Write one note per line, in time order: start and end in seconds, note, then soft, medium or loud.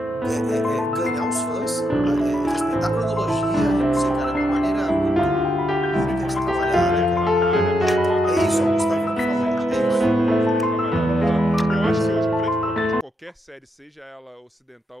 0.00 0.16 A2 medium
0.00 0.27 A3 medium
0.00 0.26 C4 medium
0.00 0.20 E4 soft
0.00 0.27 A4 medium
0.22 1.87 A2 medium
0.22 0.51 B3 medium
0.36 0.59 A4 soft
0.49 1.06 A3 medium
0.49 0.74 E5 soft
0.65 0.87 C6 soft
0.78 1.01 A5 soft
0.93 1.16 E6 soft
1.04 1.62 B3 medium
1.04 1.29 C7 soft
1.21 1.43 A5 soft
1.35 1.58 E5 soft
1.50 1.72 A4 soft
1.62 1.86 E3 soft
1.62 1.90 C4 medium
1.78 1.92 A4 soft
1.90 2.71 B1 medium
1.90 2.46 D4 medium
2.06 2.27 G#4 soft
2.20 2.41 E5 soft
2.33 2.55 B5 soft
2.45 2.73 E4 medium
2.45 2.68 G#5 soft
2.61 2.74 E6 soft
2.73 3.55 A1 medium
2.73 3.28 C4 medium
2.89 3.10 A4 soft
3.03 3.24 E5 soft
3.17 3.38 C6 soft
3.28 3.56 E4 medium
3.28 3.51 A5 soft
3.43 3.56 E6 soft
3.54 5.15 C2 medium
3.54 3.82 D4 medium
3.69 3.91 G4 soft
3.81 4.35 C4 medium
3.81 4.04 E5 soft
3.97 4.18 C6 soft
4.10 4.32 G5 medium
4.24 4.45 E6 medium
4.35 4.90 D4 medium
4.35 4.59 C7 soft
4.49 4.71 G5 soft
4.63 4.85 E5 soft
4.77 4.99 G4 soft
4.88 5.12 G2 soft
4.88 5.17 E4 medium
5.06 5.19 G4 soft
5.16 5.95 D2 medium
5.16 5.70 F4 loud
5.33 5.53 G4 soft
5.45 5.66 G5 soft
5.59 5.79 B5 medium
5.68 5.96 G4 medium
5.68 5.92 G5 medium
5.83 5.97 G6 medium
5.93 6.74 C2 medium
5.93 6.22 E4 medium
6.08 6.30 G4 soft
6.23 6.45 G5 soft
6.36 6.58 C6 medium
6.48 6.75 G4 medium
6.48 6.71 G5 medium
6.63 6.76 G6 medium
6.74 7.53 F2 medium
6.74 7.28 F4 loud
6.89 7.10 A4 medium
7.02 7.23 F5 soft
7.17 7.37 C6 medium
7.27 7.54 A4 loud
7.27 7.50 A5 medium
7.42 7.56 F6 medium
7.53 8.35 F#2 medium
7.53 7.82 G#4 loud
7.67 7.90 A4 soft
7.81 8.37 F#4 loud
7.81 8.05 D#5 medium
7.97 8.19 B5 medium
8.10 8.32 A5 medium
8.24 8.38 D#6 medium
8.37 10.00 G#2 medium
8.37 9.19 E4 loud
8.51 8.73 B4 medium
8.66 8.88 E5 medium
8.79 9.01 B5 medium
8.92 9.14 E5 medium
9.07 9.28 E6 medium
9.16 9.73 B3 loud
9.16 9.41 B6 medium
9.33 9.55 B5 medium
9.46 9.69 E5 medium
9.60 9.83 B4 medium
9.72 9.97 G#3 medium
9.72 10.02 C4 medium
9.88 10.03 B4 soft
10.00 10.89 A2 medium
10.00 10.31 B3 loud
10.19 10.42 C5 medium
10.28 10.89 A3 medium
10.28 10.55 E5 medium
10.47 10.70 A5 medium
10.63 10.86 C6 medium
10.79 10.93 E6 medium
10.92 11.82 E2 medium
10.92 11.22 B3 medium
11.09 11.32 D5 soft
11.21 11.83 G#3 medium
11.21 11.47 F5 medium
11.38 11.62 B5 medium
11.54 11.78 D6 medium
11.70 11.85 F6 medium
11.84 13.01 A2 medium
11.84 12.74 A3 medium
12.01 12.25 C5 soft
12.16 12.41 E5 soft
12.33 12.57 A5 soft
12.48 12.72 C6 medium
12.63 12.88 E6 medium
12.76 12.93 A3 medium
12.76 13.01 A6 medium
12.93 13.01 B3 medium
12.93 13.01 C6 soft